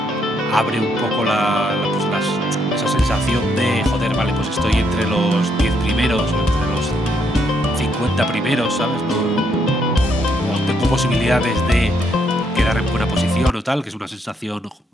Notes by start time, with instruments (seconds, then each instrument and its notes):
Already playing: clean electric guitar D3 C4 F#4
0.08 overdriven electric guitar D3 A3 C4 F#4, clean electric guitar C5
0.23 clean electric guitar A4
0.36 overdriven electric guitar D3 A3 C4 F#4, clean electric guitar B4
0.53 clean electric guitar C5
0.67 clean electric guitar A2 D5, overdriven electric guitar D3 A3 C4 F#4
0.82 clean electric guitar A4
0.94 overdriven electric guitar D3 A3 C4 F#4, clean electric guitar B4
1.11 clean electric guitar C5
1.23 overdriven electric guitar D3 G3 B3 F4, clean electric guitar C4 D5
1.42 clean electric guitar C5
1.53 overdriven electric guitar D3 G3 B3 F4, clean electric guitar D5
1.70 clean electric guitar C5
1.82 overdriven electric guitar D3 G3 B3 F4, clean electric guitar B4
2.00 clean electric guitar A4
2.11 overdriven electric guitar D3 G3 B3 F4, clean electric guitar C5
2.29 clean electric guitar A4
2.40 overdriven electric guitar D3 G3 B3 F4, clean electric guitar C5
2.56 clean electric guitar A4
2.68 overdriven electric guitar D3 G3 B3 F4, clean electric guitar D5
2.72 clean electric guitar C4
2.86 clean electric guitar C5
2.99 fingered electric bass C2, overdriven electric guitar C3 G3 C4 E4, clean electric guitar A3 C5, kick, crash
3.14 clean electric guitar D5
3.27 overdriven electric guitar C3 G3 C4 E4, clean electric guitar C5, ride
3.42 fingered electric bass G2, clean electric guitar A4
3.57 overdriven electric guitar C3 G3 C4 E4, clean electric guitar E3 C5, ride
3.71 clean electric guitar G4
3.85 fingered electric bass C3, overdriven electric guitar C3 G3 C4 E4, clean electric guitar B4, kick, snare, ride
4.00 clean electric guitar C5
4.14 fingered electric bass C2, overdriven electric guitar C3 G3 C4 E4, clean electric guitar D3 D5, ride
4.27 clean electric guitar A4
4.42 overdriven electric guitar C3 G3 C4 E4, clean electric guitar E3 B4, ride
4.57 fingered electric bass E2, clean electric guitar C5
4.72 fingered electric bass F2, clean electric guitar F2 E5, overdriven electric guitar F3 A3 C4 F4, kick, ride
4.77 clean electric guitar E4
4.87 clean electric guitar C5
5.01 overdriven electric guitar F3 A3 C4 F4, clean electric guitar D5, ride
5.16 fingered electric bass F3, clean electric guitar C5
5.30 overdriven electric guitar F3 A3 C4 F4, clean electric guitar B4, ride
5.45 clean electric guitar A4
5.59 fingered electric bass C2, clean electric guitar A2 C5, overdriven electric guitar F3 A3 C4 F4, kick, snare, ride
5.75 clean electric guitar A4
5.89 clean electric guitar B2 C5, overdriven electric guitar F3 A3 C4 F4, ride
6.04 clean electric guitar A4
6.18 fingered electric bass A1, clean electric guitar C3 D5, overdriven electric guitar F3 A3 C4 F4, ride
6.33 clean electric guitar C5
6.47 fingered electric bass D2, overdriven electric guitar D3 A3 C4 F#4, clean electric guitar C5, kick, crash
6.62 clean electric guitar D5
6.76 overdriven electric guitar D3 A3 C4 F#4, clean electric guitar C5, ride
6.91 fingered electric bass A1, clean electric guitar A4
7.05 overdriven electric guitar D3 A3 C4 F#4, clean electric guitar C5, ride
7.21 clean electric guitar A4
7.34 fingered electric bass D3, overdriven electric guitar D3 A3 C4 F#4, clean electric guitar B4, kick, snare, ride
7.49 clean electric guitar C5
7.63 fingered electric bass D2, clean electric guitar A2 D5, overdriven electric guitar D3 A3 C4 F#4, ride
7.79 clean electric guitar A4
7.92 overdriven electric guitar D3 A3 C4 F#4, clean electric guitar B4, ride
8.07 fingered electric bass F#2, clean electric guitar C5
8.21 clean electric guitar E2 G#3 E5, overdriven electric guitar E3 B3 D4 G#4
8.36 clean electric guitar C5
8.49 overdriven electric guitar E3 B3 D4 G#4, clean electric guitar D5
8.65 clean electric guitar C5
8.79 overdriven electric guitar E3 B3 D4 G#4, clean electric guitar B4
8.95 clean electric guitar G#4
9.09 clean electric guitar G#2 B4, overdriven electric guitar E3 B3 D4 G#4, snare
9.23 clean electric guitar G#4
9.38 clean electric guitar A2 B4, overdriven electric guitar E3 B3 D4 G#4, high tom
9.53 clean electric guitar G#4, mid tom
9.66 clean electric guitar B2 C5, overdriven electric guitar E3 B3 D4 G#4, mid tom
9.82 clean electric guitar B4
9.95 fingered electric bass C2, overdriven electric guitar E3 G3 C4 E4, clean electric guitar C5, kick, crash
10.10 clean electric guitar D5
10.23 overdriven electric guitar E3 G3 C4 E4, clean electric guitar C5
10.28 ride
10.40 fingered electric bass G2, clean electric guitar A4
10.54 overdriven electric guitar E3 G3 C4 E4, clean electric guitar C5, ride
10.69 clean electric guitar G4
10.83 fingered electric bass C3, overdriven electric guitar E3 G3 C4 E4, clean electric guitar B4, kick, snare, ride
10.98 clean electric guitar C5
11.12 fingered electric bass C2, overdriven electric guitar E3 G3 C4 E4, clean electric guitar D5, ride
11.26 clean electric guitar A4
11.41 overdriven electric guitar E3 G3 C4 E4, clean electric guitar B4, ride
11.55 fingered electric bass E2, clean electric guitar C5
11.70 fingered electric bass F2, overdriven electric guitar F3 A3 C4 F4, clean electric guitar E5, kick, ride
11.84 clean electric guitar C5
12.01 overdriven electric guitar F3 A3 C4 F4, clean electric guitar D5, ride
12.14 fingered electric bass F3, clean electric guitar C5
12.28 overdriven electric guitar F3 A3 C4 F4, clean electric guitar B4, ride
12.43 clean electric guitar A4
12.57 fingered electric bass C2, overdriven electric guitar F3 A3 C4 F4, clean electric guitar C5, kick, snare, ride
12.72 clean electric guitar A4
12.86 overdriven electric guitar F3 A3 C4 F4, clean electric guitar C5, ride
13.02 clean electric guitar A4
13.17 fingered electric bass F2, overdriven electric guitar F3 A3 C4 F4, clean electric guitar D5, ride
13.31 clean electric guitar C5
13.44 fingered electric bass D2, overdriven electric guitar D3 A3 C4 F#4, clean electric guitar C5, kick, crash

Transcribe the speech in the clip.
abre un poco la, la- pues las, esa sensación de, joder, vale, pues estoy entre los 10 primeros o entre los 50 primeros, ¿sabes? No, o, o- o tengo posibilidades de quedar en buena posición o tal, que es una sensación